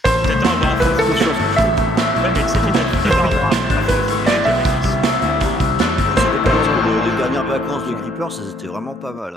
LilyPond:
<<
  \new Staff \with { instrumentName = "Upright piano" } { \time 4/4 \key a \minor \tempo 4 = 157 c''2 b'8 a'4. | e''2. r4 | c''2 b'4 d''8 e''8~ | e''2. r4 |
c''16 r8 c''2.~ c''16~ | c''1 | }
  \new Staff \with { instrumentName = "Clean electric guitar" } { \time 4/4 \key a \minor a,8 a8 c'8 e'8 e8 c'8 e'8 c'8 | a,8 a8 c'8 e'8 e8 c'8 e'8 c'8 | e8 gis4 d'16 e'16 gis8 a16 b16 e'8 b8 | c8 g8 c'8 e'8 g8 c'8 d'16 e'16 c'8 |
<a, e a c' e'>16 r8 <a, e a c' e'>2.~ <a, e a c' e'>16~ | <a, e a c' e'>1 | }
  \new Staff \with { instrumentName = "Picked electric bass" } { \clef bass \time 4/4 \key a \minor a,,8. c,16 e,8 c,2 g,,8 | a,,8 a,,4 b,,8. r16 a,,8 c,8 f,,8 | e,,8. gis,,16 b,,8 gis,,2 b,,8 | c,8 c,4 d,8. r16 c,8 e,8 g,,8 |
a,,16 r8 a,,2.~ a,,16~ | a,,1 | }
  \new DrumStaff \with { instrumentName = "Drums" } \drummode { \time 4/4 <hh bd>8 <hh bd>8 <hh sn>8 <hh bd>8 <hh bd>8 hh8 <hh sn>8 hho8 | <hh bd>8 <hh bd>8 <hh sn>8 hh8 <hh bd>8 <hh bd>8 <hh sn>8 <hho bd>8 | <hh bd>8 <hh bd>8 <hh sn>8 <hh bd>8 <hh bd>8 hh8 <hh sn>8 hho8 | <hh bd>8 <hh bd>8 <hh sn>8 hh8 <hh bd>8 <hh bd>8 <hh sn>8 <hh bd>8 |
<bd sn>8. <cymc bd>16 r4 r4 r4 | r4 r4 r4 r4 | }
>>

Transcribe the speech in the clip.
tu t'attends à voir un fond de Attention à footage. ce que tu vas dire, attention. Ouais, mais tu sais tu t'attends à voir un, fond de footage avec un son un peu pourri. Ouais, ça dépend, Ah non, parce non, que le- les dernières vacances de. Creepers, ça c'était vraiment pas mal.